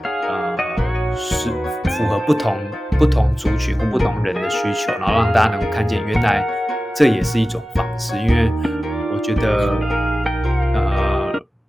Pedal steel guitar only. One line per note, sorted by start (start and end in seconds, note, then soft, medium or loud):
0.05 0.55 G#4 medium
0.05 0.54 F5 medium
0.59 0.77 F#4 medium
0.59 0.78 D#5 medium
0.79 1.81 F#4 medium
0.79 1.55 C#5 medium
1.55 1.87 B4 medium
1.87 2.89 C5 medium
1.87 2.89 A5 medium
4.36 4.85 G#4 medium
4.36 4.90 F5 medium
4.89 4.94 F#4 medium
4.89 4.94 D#5 medium
5.09 6.12 G#4 medium
5.09 6.16 F5 medium
6.16 7.73 A#4 medium
6.16 7.72 F#5 medium
8.65 8.83 D4 medium
8.65 8.85 A#4 medium
8.83 9.33 F4 medium
8.83 9.38 D5 medium
9.38 9.78 G4 medium
9.38 9.49 D5 medium
9.49 9.83 D#5 medium
9.81 10.22 G#4 medium
9.81 10.26 F5 medium
10.26 10.44 A#4 medium
10.26 10.46 G5 medium
10.45 10.86 A#4 medium
10.45 10.63 F#5 medium
10.63 10.90 F5 medium
10.91 11.31 G4 medium
10.91 11.35 D#5 medium
11.34 11.39 D4 medium
11.34 11.39 A#4 medium